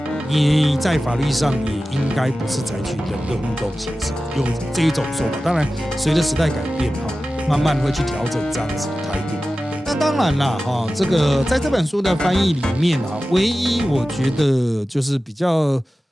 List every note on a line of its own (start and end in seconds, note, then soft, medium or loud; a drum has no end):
0.00 0.44 F2 medium
0.05 0.11 D#3 medium
0.05 0.23 D#3 medium
0.05 0.10 G3 medium
0.05 0.11 A3 medium
0.05 0.11 C4 medium
0.05 0.23 D#4 medium
0.05 high bongo medium
0.05 high conga soft
0.05 high timbale medium
0.05 long guiro medium
0.13 0.54 D#3 medium
0.13 0.54 G3 medium
0.13 0.54 A3 medium
0.13 0.54 C4 medium
0.20 0.96 C3 medium
0.20 0.97 C4 loud
0.20 high conga soft
0.20 high timbale medium
0.34 high bongo medium
0.34 high conga medium
0.34 high timbale medium
0.34 short guiro medium
0.49 0.90 F2 medium
0.49 high bongo soft
0.49 high conga soft
0.49 short guiro medium
0.64 high bongo medium
0.64 high conga soft
0.64 high timbale medium
0.64 long guiro medium
0.78 1.09 D#3 medium
0.78 1.09 G3 medium
0.78 1.09 A3 medium
0.78 1.09 C4 medium
0.78 high bongo soft
0.78 high conga soft
0.93 1.61 A#1 medium
0.93 1.11 A2 medium
0.93 1.13 A3 medium
0.93 high bongo medium
0.93 low bongo medium
0.93 high conga medium
0.93 high timbale medium
0.93 low timbale medium
0.93 short guiro medium
1.08 1.38 A#2 medium
1.08 1.39 A#3 medium
1.08 high conga medium
1.08 short guiro medium
1.22 1.27 D3 medium
1.22 1.28 F3 medium
1.22 1.28 G3 medium
1.22 1.28 C4 medium
1.22 high bongo medium
1.22 high conga soft
1.22 high timbale medium
1.22 long guiro medium
1.30 1.71 D3 medium
1.30 1.71 F3 medium
1.30 1.71 G3 medium
1.30 1.71 C4 medium
1.38 1.70 A2 medium
1.38 1.72 A3 medium
1.38 high conga soft
1.52 high bongo medium
1.52 high conga medium
1.52 high timbale medium
1.52 short guiro medium
1.66 2.08 F2 medium
1.66 1.97 G2 medium
1.66 high bongo soft
1.66 high timbale medium
1.66 short guiro medium
1.70 1.98 G3 medium
1.81 high bongo medium
1.81 high conga soft
1.81 long guiro medium
1.96 2.27 A2 medium
1.96 2.27 D3 medium
1.96 2.27 F3 medium
1.96 2.27 G3 medium
1.96 2.30 A3 medium
1.96 2.27 C4 medium
1.96 high bongo soft
1.96 high conga soft
1.96 high timbale medium
2.10 2.78 A1 medium
2.10 high bongo medium
2.10 low bongo medium
2.10 high conga medium
2.10 high timbale medium
2.10 low timbale medium
2.10 short guiro medium
2.25 2.42 A#2 medium
2.25 2.44 A#3 medium
2.25 high bongo soft
2.25 high conga medium
2.25 short guiro medium
2.40 2.57 C3 medium
2.40 2.45 D#3 medium
2.40 2.45 G3 medium
2.40 2.45 A3 medium
2.40 2.45 C4 medium
2.40 2.58 C4 medium
2.40 high bongo medium
2.40 high conga medium
2.40 high timbale medium
2.40 long guiro medium
2.48 2.89 D#3 medium
2.48 2.89 G3 medium
2.48 2.89 A3 medium
2.48 2.89 C4 medium
2.48 high conga medium
2.55 2.71 A2 medium
2.55 2.73 A3 medium
2.55 high bongo medium
2.59 high conga loud
2.69 2.84 G2 medium
2.69 2.85 G3 medium
2.69 high bongo medium
2.69 low conga medium
2.69 short guiro medium
2.79 low conga medium
2.84 3.25 D2 medium
2.84 2.91 F2 medium
2.84 2.93 F3 medium
2.84 low bongo medium
2.84 low timbale medium
2.84 short guiro medium
2.89 low conga medium
2.98 3.41 F#2 medium
2.98 3.41 F#3 medium
2.98 low bongo medium
2.98 low conga medium
2.98 low timbale loud
2.98 long guiro medium
3.08 low conga medium
3.13 3.44 D3 medium
3.13 3.44 F#3 medium
3.13 3.44 A3 medium
3.13 3.44 C4 medium
3.13 low bongo medium
3.13 low timbale medium
3.19 low conga medium
3.28 3.96 G1 medium
3.28 low bongo medium
3.28 low conga medium
3.28 low timbale medium
3.28 short guiro medium
3.39 low bongo medium
3.39 low conga medium
3.39 short guiro medium
3.44 3.75 A#2 medium
3.44 3.76 A#3 medium
3.44 low timbale medium
3.49 low conga medium
3.57 high bongo medium
3.57 high timbale loud
3.57 long guiro medium
3.57 maracas medium
3.72 4.02 A2 medium
3.72 4.03 A3 medium
3.72 high conga soft
3.72 maracas soft
3.87 high bongo medium
3.87 high conga medium
3.87 high timbale medium
3.87 short guiro medium
3.87 maracas soft
4.01 4.42 D2 medium
4.01 4.62 A#2 medium
4.01 4.07 F3 medium
4.01 4.07 A3 medium
4.01 4.07 A#3 medium
4.01 4.63 A#3 medium
4.01 4.07 D4 medium
4.01 high bongo soft
4.01 low conga medium
4.01 high timbale medium
4.01 short guiro medium
4.01 maracas medium
4.08 4.39 F3 medium
4.08 4.39 A#3 medium
4.08 4.39 D4 medium
4.08 4.40 A4 medium
4.16 high bongo medium
4.16 high conga soft
4.16 long guiro medium
4.16 maracas medium
4.31 high bongo soft
4.31 high conga soft
4.31 high timbale medium
4.31 maracas soft
4.45 5.13 A#1 medium
4.45 high bongo medium
4.45 low bongo medium
4.45 high conga medium
4.45 high timbale medium
4.45 short guiro medium
4.45 maracas soft
4.52 4.74 F3 medium
4.52 4.74 A3 medium
4.52 4.74 A#3 medium
4.52 4.74 D4 medium
4.60 4.77 C3 medium
4.60 4.77 C4 medium
4.60 high bongo soft
4.60 high conga medium
4.60 short guiro medium
4.60 maracas medium
4.74 5.63 C#3 medium
4.74 5.63 C#4 loud
4.74 high bongo medium
4.74 high conga soft
4.74 high timbale medium
4.74 long guiro medium
4.74 maracas medium
4.89 high conga soft
4.89 high timbale medium
4.89 maracas soft
5.04 high bongo medium
5.04 high conga medium
5.04 high timbale medium
5.04 short guiro medium
5.04 maracas soft
5.18 5.59 D#2 medium
5.18 5.23 F3 medium
5.18 5.23 G#3 medium
5.18 5.24 C4 medium
5.18 5.24 C#4 medium
5.18 high bongo soft
5.18 high conga soft
5.18 short guiro medium
5.18 maracas medium
5.26 5.33 F3 medium
5.26 5.33 G#3 loud
5.26 5.33 C4 medium
5.26 5.33 C#4 loud
5.33 high bongo medium
5.33 high conga soft
5.33 high timbale medium
5.33 long guiro medium
5.33 maracas medium
5.47 high bongo soft
5.47 high conga soft
5.47 maracas soft
5.62 6.30 G#1 medium
5.62 high bongo medium
5.62 low bongo medium
5.62 high conga medium
5.62 high timbale medium
5.62 low timbale medium
5.62 short guiro medium
5.62 maracas soft
5.69 5.92 F3 medium
5.69 5.92 G3 medium
5.69 5.92 A#3 medium
5.69 5.92 C#4 medium
5.77 6.04 C3 medium
5.77 6.05 C4 loud
5.77 short guiro medium
5.77 maracas medium
5.91 high bongo medium
5.91 high conga soft
5.91 high timbale medium
5.91 long guiro medium
5.91 maracas medium
6.05 6.37 D#3 medium
6.05 6.38 D#4 loud
6.05 high conga soft
6.05 maracas soft
6.21 high bongo medium
6.21 high conga medium
6.21 high timbale medium
6.21 short guiro medium
6.21 maracas soft
6.35 6.76 D#2 medium
6.35 6.66 D3 medium
6.35 6.41 D#3 medium
6.35 6.41 G3 medium
6.35 6.40 A#3 medium
6.35 6.41 C4 medium
6.35 6.68 D4 medium
6.35 high bongo soft
6.35 low conga medium
6.35 high timbale loud
6.35 short guiro medium
6.35 maracas medium
6.43 6.74 D#3 medium
6.43 6.74 G3 medium
6.43 6.74 A#3 medium
6.43 6.74 C4 loud
6.50 high bongo medium
6.50 high conga soft
6.50 low conga medium
6.50 long guiro medium
6.50 maracas medium
6.65 6.95 C3 medium
6.65 6.97 C4 medium
6.65 high bongo soft
6.65 high timbale medium
6.65 maracas soft
6.80 7.47 D2 medium
6.80 high bongo medium
6.80 low bongo medium
6.80 high conga medium
6.80 high timbale medium
6.80 short guiro medium
6.80 maracas soft
6.87 7.09 D#3 medium
6.87 7.09 G3 medium
6.87 7.09 A#3 medium
6.87 7.09 C4 medium
6.94 7.10 A#2 medium
6.94 7.11 A#3 medium
6.94 high bongo soft
6.94 high conga medium
6.94 short guiro medium
6.94 maracas medium
7.08 7.24 G#2 medium
7.08 7.25 G#3 medium
7.08 high bongo medium
7.08 high timbale medium
7.08 long guiro medium
7.08 maracas medium
7.23 7.53 C3 medium
7.23 7.56 C4 loud
7.23 high conga soft
7.23 high timbale medium
7.23 maracas soft
7.38 high bongo medium
7.38 high conga medium
7.38 high timbale medium
7.38 short guiro medium
7.38 maracas soft
7.52 7.94 G1 medium
7.52 7.96 D3 medium
7.52 7.58 F3 medium
7.52 7.58 G#3 medium
7.52 7.58 C4 medium
7.52 7.58 D4 medium
7.52 7.96 D4 loud
7.52 high bongo soft
7.52 high conga soft
7.52 short guiro medium
7.52 maracas medium
7.60 7.67 F3 medium
7.60 7.67 G#3 medium
7.60 7.67 C4 medium
7.60 7.67 F4 medium
7.67 high bongo medium
7.67 high conga soft
7.67 high timbale medium
7.67 long guiro medium
7.67 maracas medium
7.82 high bongo soft
7.82 high conga soft
7.82 maracas soft
7.96 8.64 C2 medium
7.96 8.27 F3 medium
7.96 8.28 F4 loud
7.96 high bongo medium
7.96 low bongo medium
7.96 high conga medium
7.96 high timbale medium
7.96 low timbale medium
7.96 short guiro medium
7.96 maracas soft
8.04 8.26 F3 medium
8.04 8.26 A3 medium
8.04 8.26 B3 medium
8.04 8.26 D4 medium
8.11 high conga medium
8.11 short guiro medium
8.11 maracas medium
8.25 8.54 D#3 medium
8.25 8.55 D#4 loud
8.25 high bongo medium
8.25 high timbale medium
8.25 long guiro medium
8.25 maracas medium
8.40 high conga soft
8.40 maracas soft
8.54 8.85 D3 medium
8.54 8.86 D4 medium
8.54 high bongo medium
8.54 high conga medium
8.54 high timbale medium
8.54 short guiro medium
8.54 maracas soft
8.69 9.10 G2 medium
8.69 8.75 D#3 medium
8.69 8.75 G3 medium
8.69 8.75 A#3 medium
8.69 8.75 D4 medium
8.69 high bongo soft
8.69 low conga medium
8.69 high timbale medium
8.69 short guiro medium
8.69 maracas medium
8.77 9.08 D#3 medium
8.77 9.08 G3 medium
8.77 9.08 A#3 medium
8.77 9.08 D4 medium
8.84 9.13 D#3 medium
8.84 9.14 D#4 loud
8.84 high bongo medium
8.84 high conga soft
8.84 long guiro medium
8.84 maracas medium
8.99 high bongo soft
8.99 high conga soft
8.99 high timbale medium
8.99 maracas soft
9.13 9.81 G#2 medium
9.13 9.44 D3 medium
9.13 9.45 D4 medium
9.13 high bongo medium
9.13 low bongo medium
9.13 high conga medium
9.13 high timbale medium
9.13 short guiro medium
9.13 maracas soft
9.21 9.43 D#3 medium
9.21 9.43 G3 medium
9.21 9.43 A#3 medium
9.21 9.43 D4 medium
9.28 high bongo soft
9.28 high conga medium
9.28 short guiro medium
9.28 maracas medium
9.42 9.57 D#3 medium
9.42 9.57 D#4 loud
9.42 high bongo medium
9.42 high conga soft
9.42 high timbale medium
9.42 long guiro medium
9.42 maracas medium
9.57 9.84 D3 medium
9.57 9.85 D4 medium
9.57 high conga soft
9.57 high timbale medium
9.57 maracas soft
9.71 high bongo medium
9.71 high conga medium
9.71 high timbale medium
9.71 short guiro medium
9.71 maracas soft
9.86 10.27 G#2 medium
9.86 9.91 D#3 medium
9.86 9.91 F#3 medium
9.86 9.91 A#3 medium
9.86 9.91 C4 medium
9.86 high bongo soft
9.86 high conga soft
9.86 short guiro medium
9.86 maracas medium
9.93 10.24 D#3 loud
9.93 10.24 F#3 medium
9.93 10.24 A#3 loud
9.93 10.24 C4 loud
10.00 high bongo medium
10.00 high conga soft
10.00 high timbale medium
10.00 long guiro medium
10.00 maracas medium
10.15 high bongo soft
10.15 high conga soft
10.15 maracas soft
10.30 10.98 G2 medium
10.30 high bongo medium
10.30 low bongo medium
10.30 high conga medium
10.30 high timbale medium
10.30 short guiro medium
10.30 maracas soft
10.37 10.60 D#3 medium
10.37 10.59 F#3 medium
10.37 10.59 A#3 medium
10.37 10.60 C4 medium
10.45 10.76 A#2 medium
10.45 10.76 A#3 medium
10.45 high conga medium
10.45 short guiro medium
10.45 maracas medium
10.59 high bongo medium
10.59 high conga soft
10.59 high timbale loud
10.59 long guiro medium
10.59 maracas medium
10.74 11.18 A2 medium
10.74 11.18 A3 medium
10.74 high conga soft
10.74 maracas soft
10.88 high bongo medium
10.88 high conga medium
10.88 high timbale medium
10.88 short guiro medium
10.88 maracas soft
11.02 11.44 D2 medium
11.02 11.08 D3 medium
11.02 11.08 F3 medium
11.02 11.08 A3 medium
11.02 11.08 A#3 medium
11.02 high bongo soft
11.02 low conga medium
11.02 high timbale medium
11.02 short guiro medium
11.02 maracas medium
11.10 11.41 D3 medium
11.10 11.41 F3 medium
11.10 11.41 A3 medium
11.10 11.41 A#3 loud
11.17 11.34 C3 medium
11.17 11.36 C4 loud
11.17 high bongo medium
11.17 high conga soft
11.17 low conga medium
11.17 long guiro medium
11.17 maracas medium
11.32 11.76 A#2 medium
11.32 11.77 A#3 medium
11.32 high bongo soft
11.32 high timbale medium
11.32 maracas soft
11.46 11.74 D2 medium
11.46 high bongo medium
11.46 low bongo medium
11.46 high conga medium
11.46 high timbale medium
11.46 low timbale medium
11.46 short guiro medium
11.46 maracas soft
11.54 11.76 D3 medium
11.54 11.76 F3 medium
11.54 11.76 A3 medium
11.54 11.76 A#3 medium
11.61 high bongo soft
11.61 high conga medium
11.61 short guiro medium
11.61 maracas medium
12.05 12.16 D2 medium
12.05 12.12 D3 medium
12.05 12.15 D3 medium
12.05 12.15 F#3 medium
12.05 12.15 A3 medium
12.05 12.13 D4 medium
12.05 low bongo loud
12.05 high conga medium
12.05 high timbale loud
12.05 long guiro medium
12.05 maracas medium
12.19 12.31 D2 medium
12.19 12.29 D3 medium
12.19 12.27 D3 loud
12.19 12.29 F#3 loud
12.19 12.29 A3 loud
12.19 12.27 D4 medium
12.19 low bongo medium
12.19 high conga medium
12.19 high timbale loud
12.19 long guiro loud
12.19 maracas loud
12.34 12.46 F2 loud
12.34 12.41 C3 medium
12.34 12.44 F3 loud
12.34 12.43 A3 loud
12.34 12.43 C4 loud
12.34 12.42 C4 loud
12.34 low bongo medium
12.34 high conga loud
12.34 high timbale medium
12.34 long guiro loud
12.34 maracas loud
12.63 12.75 F2 medium
12.63 12.70 C3 loud
12.63 12.73 F3 medium
12.63 12.73 A3 loud
12.63 12.73 C4 loud
12.63 12.71 C4 medium
12.63 low bongo medium
12.63 high conga medium
12.63 high timbale loud
12.63 long guiro loud
12.63 maracas medium
12.92 12.98 D3 medium
12.92 12.98 F3 medium
12.92 12.98 G3 medium
12.92 12.98 C4 loud
12.92 high bongo medium
12.92 high conga soft
12.92 high timbale medium
12.92 long guiro medium
12.92 maracas medium
13.00 13.41 D3 medium
13.00 13.41 F3 medium
13.00 13.41 G3 medium
13.00 13.41 C4 medium
13.07 high bongo soft
13.07 high conga soft
13.07 maracas medium
13.21 high bongo medium
13.21 high conga medium
13.21 high timbale medium
13.21 short guiro medium
13.21 maracas medium
13.36 13.77 F2 medium
13.36 high conga medium
13.36 low conga medium
13.36 high timbale medium
13.36 short guiro medium
13.36 maracas soft
13.50 13.68 G3 medium
13.50 high bongo medium
13.50 high conga soft
13.50 long guiro medium
13.50 maracas medium
13.65 13.96 D3 medium
13.65 13.96 F3 medium
13.65 13.96 G3 medium
13.65 13.83 A3 medium
13.65 13.96 C4 medium
13.65 high bongo soft
13.65 high conga soft
13.65 high timbale medium
13.65 maracas medium
13.80 14.46 A1 medium
13.80 13.95 A#3 medium
13.80 high bongo medium
13.80 low bongo medium
13.80 high conga medium
13.80 high timbale loud
13.80 low timbale medium
13.80 short guiro medium
13.80 maracas medium
13.95 14.13 D4 loud
13.95 high bongo soft
13.95 high conga medium
13.95 short guiro medium
13.95 maracas soft
14.09 14.14 D#3 medium
14.09 14.15 G3 medium
14.09 14.14 A3 medium
14.09 14.14 C4 medium
14.09 14.25 C4 medium
14.09 high bongo medium
14.09 high timbale medium
14.09 long guiro medium
14.09 maracas medium
14.16 14.46 D#3 medium
14.16 14.46 G3 medium
14.16 14.46 A3 medium
14.16 14.46 C4 medium
14.24 14.43 D#3 medium
14.24 high bongo soft
14.24 high conga soft
14.24 high timbale medium
14.24 maracas medium
14.38 14.46 G3 medium
14.38 high bongo medium
14.38 high conga medium
14.38 short guiro medium
14.38 maracas medium